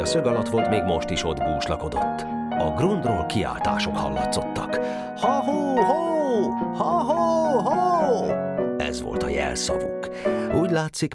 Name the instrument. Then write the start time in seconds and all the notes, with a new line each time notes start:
grand piano
Already playing: D#2 A#2 D#3 F#3 F#4 G#4 A#4 B4 C#5 D#5
0.04 B4 D#5
0.31 A#2 A#4 D5
0.58 F3 F5
0.62 D5
0.66 F#5
0.72 D5 F5
0.89 D4
1.16 F4
1.41 D4 D5 F5
1.96 G#5
2.00 D#2 F5
2.29 A#2
2.51 F#5
2.56 D#3 D#5
2.84 F3
3.06 F5
3.11 D#3 A#4
3.61 G#5
3.65 G#2 D#5
3.92 D#3
4.16 B3 F#5
4.21 D#5
4.45 D#4
4.69 B3 D#5
4.74 B4
5.22 A#2 D#5 F#5
5.52 F#3
5.77 F#4 F#5 A#5
6.06 A#4
6.34 A#2
6.61 F3
6.88 D#2
7.17 A#2 G#5
7.44 D#3 F#5
7.71 F#3 F5 G#5
7.93 G5
8.00 F#2 A#4 C#5 E5 F#5
8.29 C#3 C#5 E5
8.57 B2 F#4 B4 D5
9.14 F#3 B3 D4 F#4 B4
9.69 F#4 C#5
10.25 A2 F#4 D5
10.50 E5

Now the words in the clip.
a szög alatt volt, még most is ott búslakodott. A grundról kiáltások hallatszottak. Ha-ho-ho! Ha-ho-ho! Ez volt a jelszavuk. Úgy látszik,